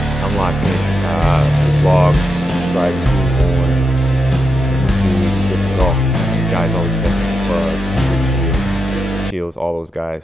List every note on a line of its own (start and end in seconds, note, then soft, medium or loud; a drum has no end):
0.00 0.61 D1 medium
0.00 0.64 D2 loud
0.30 ride medium
0.64 1.18 G1 medium
0.64 1.20 G2 loud
0.64 snare loud
0.64 ride loud
1.22 2.10 D1 medium
1.22 2.12 D2 loud
1.22 kick loud
1.22 ride medium
1.57 ride loud
2.14 3.02 F1 loud
2.14 3.04 F2 loud
2.14 kick loud
2.14 ride medium
2.49 snare loud
2.49 ride loud
3.06 4.85 C2 loud
3.06 4.89 C3 loud
3.06 kick loud
3.06 ride medium
3.40 kick loud
3.40 ride loud
3.97 ride medium
4.31 snare loud
4.31 ride loud
4.89 5.76 G1 loud
4.89 5.78 G2 loud
4.89 kick loud
4.89 ride medium
5.23 ride loud
5.80 6.12 C2 loud
5.80 6.13 C3 loud
5.80 kick loud
5.80 ride medium
6.14 7.01 A1 medium
6.14 7.04 A2 loud
6.14 snare loud
6.14 ride medium
6.71 ride medium
7.05 7.92 G1 loud
7.05 7.95 G2 loud
7.05 kick loud
7.05 ride loud
7.63 ride medium
7.96 8.50 C2 loud
7.96 8.52 C3 loud
7.96 snare loud
7.96 ride loud
8.53 9.31 G1 medium
8.53 9.31 G2 loud
8.53 kick loud
8.53 ride medium
8.88 ride loud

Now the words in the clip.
I'm locked in. Uh, the blogs subscribe to on YouTube and different golf uh, guys always testing the clubs, the Rick Shields, Shields, all those guys.